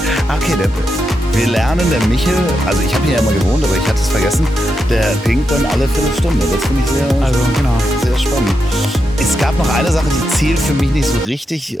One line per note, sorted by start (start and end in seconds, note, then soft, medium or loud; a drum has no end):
0.00 0.11 G#1 medium
0.06 0.16 C4 medium
0.06 0.16 D#4 medium
0.06 0.16 A#4 loud
0.06 closed hi-hat medium
0.18 0.34 G#1 loud
0.18 0.38 C4 loud
0.18 0.38 G#4 loud
0.18 kick loud
0.18 clap loud
0.18 closed hi-hat medium
0.18 ride medium
0.41 0.57 G#1 medium
0.41 0.51 C4 medium
0.41 0.51 D#4 medium
0.41 0.51 G#4 loud
0.41 open hi-hat loud
0.41 ride medium
0.52 0.61 C4 loud
0.52 0.61 D#4 medium
0.52 0.61 G#4 loud
0.52 closed hi-hat medium
0.64 0.80 G#1 loud
0.64 0.84 C4 medium
0.64 0.84 D#4 medium
0.64 0.84 A#4 medium
0.64 kick loud
0.64 closed hi-hat medium
0.64 ride medium
0.75 clap soft
0.75 closed hi-hat soft
0.87 1.03 G#1 loud
0.87 0.96 C4 medium
0.87 0.96 D#4 medium
0.87 0.96 G#4 loud
0.87 open hi-hat loud
0.87 ride medium
0.99 1.18 C4 medium
0.99 1.18 D#4 medium
0.99 1.18 F4 loud
0.99 closed hi-hat medium
1.10 1.26 G#1 loud
1.10 kick loud
1.10 clap loud
1.10 closed hi-hat medium
1.10 ride medium
1.22 1.31 C4 loud
1.22 1.30 D#4 medium
1.22 1.30 F4 loud
1.22 1.31 F4 loud
1.22 closed hi-hat soft
1.33 1.49 G#2 loud
1.33 1.46 C4 medium
1.33 1.46 D#4 medium
1.33 1.46 A#4 loud
1.33 1.47 A#4 loud
1.33 open hi-hat loud
1.33 ride medium
1.45 closed hi-hat medium
1.56 1.73 C#2 loud
1.56 1.70 F3 medium
1.56 1.70 G#3 medium
1.56 1.70 C#4 medium
1.56 1.70 D#4 medium
1.56 1.70 G#4 medium
1.56 kick loud
1.56 closed hi-hat medium
1.56 ride medium
1.68 closed hi-hat soft
1.79 1.96 C#2 loud
1.79 1.88 F3 loud
1.79 1.88 G#3 medium
1.79 1.88 C#4 medium
1.79 1.88 D#4 medium
1.79 1.88 A#4 loud
1.79 open hi-hat loud
1.79 ride medium
1.91 2.01 F3 medium
1.91 2.01 G#3 medium
1.91 2.01 C#4 medium
1.91 2.01 D#4 medium
1.91 2.01 A#4 loud
1.91 closed hi-hat medium
2.02 2.19 C#2 medium
2.02 2.22 F3 medium
2.02 2.22 G#3 medium
2.02 2.22 G#4 loud
2.02 kick loud
2.02 clap loud
2.02 closed hi-hat medium
2.02 ride medium
2.26 2.42 C#2 medium
2.26 2.35 F3 medium
2.26 2.35 G#3 medium
2.26 2.35 C#4 medium
2.26 2.35 D#4 medium
2.26 2.35 G#4 loud
2.26 open hi-hat loud
2.26 ride medium
2.37 2.46 F3 loud
2.37 2.46 G#3 medium
2.37 2.46 C#4 medium
2.37 2.46 D#4 medium
2.37 2.46 G#4 loud
2.37 closed hi-hat medium
2.49 2.65 C#2 loud
2.49 2.68 F3 medium
2.49 2.68 G#3 medium
2.49 2.68 C#4 medium
2.49 2.68 D#4 medium
2.49 2.68 A#4 medium
2.49 closed hi-hat medium
2.49 ride medium
2.60 clap soft
2.60 closed hi-hat soft
2.72 2.88 G#1 medium
2.72 2.85 F3 medium
2.72 2.85 G#3 medium
2.72 2.85 C#4 medium
2.72 2.85 D#4 medium
2.72 2.85 G#4 medium
2.72 open hi-hat loud
2.72 ride medium
2.83 closed hi-hat medium
2.95 3.11 C#2 medium
2.95 3.14 F3 medium
2.95 3.14 G#3 medium
2.95 3.15 C#4 medium
2.95 3.14 D#4 medium
2.95 3.14 F4 loud
2.95 clap loud
2.95 closed hi-hat medium
2.95 ride medium
3.06 closed hi-hat soft
3.18 3.34 C#2 loud
3.18 3.28 F3 loud
3.18 3.28 G#3 medium
3.18 3.28 C#4 medium
3.18 3.28 D#4 medium
3.18 3.28 C#5 loud
3.18 open hi-hat loud
3.18 ride medium
3.29 3.39 F3 medium
3.29 3.39 G#3 medium
3.29 3.39 C#4 medium
3.29 3.39 D#4 medium
3.29 3.39 C#5 loud
3.29 closed hi-hat medium
3.41 3.57 G#1 loud
3.41 3.54 C4 medium
3.41 3.54 D#4 medium
3.41 3.54 G#4 medium
3.41 kick loud
3.41 closed hi-hat medium
3.41 ride medium
3.41 crash medium
3.64 3.80 G#1 medium
3.64 3.73 C4 medium
3.64 3.73 D#4 medium
3.64 3.73 A#4 loud
3.64 open hi-hat loud
3.64 ride medium
3.76 3.85 C4 medium
3.76 3.85 D#4 medium
3.76 3.85 A#4 loud
3.76 closed hi-hat medium
3.87 4.03 G#1 medium
3.87 4.07 C4 loud
3.87 4.07 D#4 medium
3.87 4.07 G#4 loud
3.87 kick loud
3.87 clap loud
3.87 closed hi-hat medium
3.87 ride medium
4.10 4.26 G#1 medium
4.10 4.20 C4 medium
4.10 4.20 D#4 medium
4.10 4.20 G#4 loud
4.10 open hi-hat loud
4.10 ride medium
4.22 4.31 C4 loud
4.22 4.31 D#4 medium
4.22 4.31 G#4 loud
4.22 closed hi-hat medium
4.33 4.49 G#1 loud
4.33 4.53 C4 medium
4.33 4.53 D#4 medium
4.33 4.53 A#4 medium
4.33 kick loud
4.33 closed hi-hat medium
4.33 ride medium
4.45 clap soft
4.45 closed hi-hat soft
4.56 4.73 G#1 medium
4.56 4.65 C4 medium
4.56 4.65 D#4 medium
4.56 4.65 G#4 loud
4.56 open hi-hat loud
4.56 ride medium
4.68 4.88 C4 loud
4.68 4.88 D#4 medium
4.68 4.88 F4 loud
4.68 closed hi-hat medium
4.79 4.96 G#1 loud
4.79 kick loud
4.79 clap loud
4.79 closed hi-hat medium
4.79 ride medium
4.91 5.00 C4 medium
4.91 5.00 D#4 medium
4.91 5.00 F4 loud
4.91 closed hi-hat soft
5.03 5.19 G#2 loud
5.03 5.16 C4 medium
5.03 5.16 D#4 medium
5.03 5.16 A#4 loud
5.03 5.16 A#4 medium
5.03 open hi-hat loud
5.03 ride medium
5.14 closed hi-hat medium
5.26 5.42 D#1 loud
5.26 5.39 A#3 medium
5.26 5.39 D#4 medium
5.26 5.39 G#4 medium
5.26 kick loud
5.26 closed hi-hat medium
5.26 ride medium
5.49 5.65 D#1 medium
5.49 5.57 A#3 loud
5.49 5.57 D#4 medium
5.49 5.57 A#4 loud
5.49 open hi-hat loud
5.49 ride medium
5.60 5.70 A#3 medium
5.60 5.70 D#4 medium
5.60 5.70 A#4 loud
5.60 closed hi-hat medium
5.72 5.88 D#1 medium
5.72 5.91 D#4 medium
5.72 5.91 G#4 loud
5.72 kick loud
5.72 clap loud
5.72 closed hi-hat medium
5.72 ride medium
5.95 6.11 D#1 medium
5.95 6.05 A#3 medium
5.95 6.05 D#4 medium
5.95 6.05 G#4 loud
5.95 open hi-hat loud
5.95 ride medium
6.06 6.15 A#3 loud
6.06 6.15 D#4 medium
6.06 6.15 G#4 loud
6.06 closed hi-hat medium
6.18 6.34 D#1 loud
6.18 6.38 A#3 medium
6.18 6.38 D#4 medium
6.18 6.38 A#4 medium
6.18 kick loud
6.18 closed hi-hat medium
6.18 ride medium
6.29 clap soft
6.29 closed hi-hat soft
6.41 6.57 D#1 medium
6.41 6.50 A#3 loud
6.41 6.50 D#4 medium
6.41 6.50 G#4 loud
6.41 open hi-hat loud
6.41 ride medium
6.52 6.72 A#3 loud
6.52 6.72 D#4 medium
6.52 6.72 G4 loud
6.52 closed hi-hat medium
6.64 6.80 D#1 loud
6.64 kick loud
6.64 clap loud
6.64 closed hi-hat medium
6.64 ride medium
6.75 6.84 A#3 loud
6.75 6.84 D#4 medium
6.75 6.84 G4 loud
6.75 closed hi-hat soft
6.87 7.03 D#2 loud
6.87 7.00 A#3 medium
6.87 7.00 D#4 medium
6.87 7.00 A#4 loud
6.87 open hi-hat loud
6.87 ride medium
6.99 closed hi-hat medium
7.10 7.26 G#1 loud
7.10 7.23 C4 medium
7.10 7.23 D#4 medium
7.10 7.23 G#4 medium
7.10 kick loud
7.10 closed hi-hat medium
7.10 ride medium
7.33 7.49 G#1 loud
7.33 7.42 C4 loud
7.33 7.42 D#4 medium
7.33 7.42 A#4 loud
7.33 open hi-hat loud
7.33 ride medium
7.45 7.55 C4 medium
7.45 7.55 D#4 medium
7.45 7.55 A#4 loud
7.45 closed hi-hat medium
7.56 7.73 G#1 medium
7.56 7.76 C4 loud
7.56 7.76 D#4 medium
7.56 7.76 G#4 loud
7.56 kick loud
7.56 clap loud
7.56 closed hi-hat medium
7.56 ride medium
7.79 7.96 G#1 medium
7.79 7.89 C4 medium
7.79 7.89 D#4 medium
7.79 7.89 G#4 loud
7.79 open hi-hat loud
7.79 ride medium
7.91 8.00 C4 loud
7.91 8.00 D#4 medium
7.91 8.00 G#4 loud
7.91 closed hi-hat medium
8.02 8.19 G#1 loud
8.02 8.22 C4 medium
8.02 8.22 D#4 medium
8.02 8.22 A#4 medium
8.02 kick loud
8.02 closed hi-hat medium
8.02 ride medium
8.14 clap soft
8.14 closed hi-hat soft
8.26 8.42 G#1 medium
8.26 8.34 C4 loud
8.26 8.34 D#4 medium
8.26 8.34 G#4 loud
8.26 open hi-hat loud
8.26 ride medium
8.37 8.57 C4 loud
8.37 8.57 D#4 medium
8.37 8.57 F4 loud
8.37 closed hi-hat medium
8.48 8.65 G#1 loud
8.48 kick loud
8.48 clap loud
8.48 closed hi-hat medium
8.48 ride medium
8.60 8.69 C4 medium
8.60 8.69 D#4 medium
8.60 8.69 F4 loud
8.60 closed hi-hat soft
8.72 8.88 G#2 loud
8.72 8.85 C4 medium
8.72 8.85 D#4 medium
8.72 8.85 A#4 medium
8.72 open hi-hat loud
8.72 ride medium
8.83 closed hi-hat medium
8.95 9.11 C#2 loud
8.95 9.08 F3 medium
8.95 9.08 G#3 medium
8.95 9.08 C#4 medium
8.95 9.08 D#4 medium
8.95 9.08 G#4 medium
8.95 kick loud
8.95 closed hi-hat medium
8.95 ride medium
9.18 9.34 C#2 medium
9.18 9.27 F3 loud
9.18 9.27 G#3 medium
9.18 9.27 C#4 medium
9.18 9.27 D#4 medium
9.18 9.27 A#4 loud
9.18 open hi-hat loud
9.18 ride medium
9.29 9.39 F3 medium
9.29 9.39 G#3 medium
9.29 9.39 C#4 medium
9.29 9.39 D#4 medium
9.29 9.39 A#4 loud
9.29 closed hi-hat medium
9.41 9.57 C#2 medium
9.41 9.61 F3 loud
9.41 9.61 G#3 medium
9.41 9.61 C#4 medium
9.41 9.61 D#4 medium
9.41 9.61 G#4 loud
9.41 kick loud
9.41 clap loud
9.41 closed hi-hat medium
9.41 ride medium
9.53 closed hi-hat soft
9.64 9.80 C#2 medium
9.64 9.74 F3 medium
9.64 9.74 G#3 medium
9.64 9.74 C#4 medium
9.64 9.74 D#4 medium
9.64 9.74 G#4 loud
9.64 open hi-hat loud
9.64 ride medium
9.76 9.84 F3 loud
9.76 9.84 G#3 medium
9.76 9.84 C#4 medium
9.76 9.84 D#4 medium
9.76 9.84 G#4 loud
9.87 10.03 C#2 medium
9.87 10.07 C#4 medium
9.87 10.07 D#4 medium
9.87 10.07 A#4 medium
9.87 kick loud
9.87 closed hi-hat medium
9.87 ride medium
9.99 clap soft
9.99 closed hi-hat soft
10.10 10.18 C#2 loud
10.10 10.19 F3 loud
10.10 10.19 G#3 medium
10.10 10.19 C#4 medium
10.10 10.19 D#4 medium
10.10 10.19 G#4 loud
10.10 open hi-hat loud
10.10 ride medium
10.22 10.41 F3 loud
10.22 10.41 G#3 medium
10.22 10.41 C#4 medium
10.22 10.41 D#4 medium
10.22 10.41 F4 loud
10.22 closed hi-hat medium
10.33 10.49 G#1 loud
10.33 kick loud
10.33 clap loud
10.33 closed hi-hat medium
10.33 ride medium
10.45 10.54 F3 medium
10.45 10.54 G#3 medium
10.45 10.54 C#4 medium
10.45 10.54 D#4 medium
10.45 10.54 F4 loud
10.45 closed hi-hat soft
10.56 10.73 C#2 medium
10.56 10.70 F3 medium
10.56 10.70 G#3 medium
10.56 10.70 C#4 medium
10.56 10.70 D#4 medium
10.56 10.70 A#4 loud
10.56 open hi-hat loud
10.56 ride medium
10.68 closed hi-hat medium
10.79 10.96 G#1 loud
10.79 10.93 C4 medium
10.79 10.93 D#4 medium
10.79 10.93 G#4 medium
10.79 kick loud
10.79 closed hi-hat medium
10.79 ride medium
11.02 11.19 G#1 loud
11.02 11.11 C4 medium
11.02 11.11 D#4 medium
11.02 11.11 A#4 loud
11.02 open hi-hat loud
11.02 ride medium
11.14 11.24 C4 medium
11.14 11.24 D#4 medium
11.14 11.24 A#4 loud
11.14 closed hi-hat medium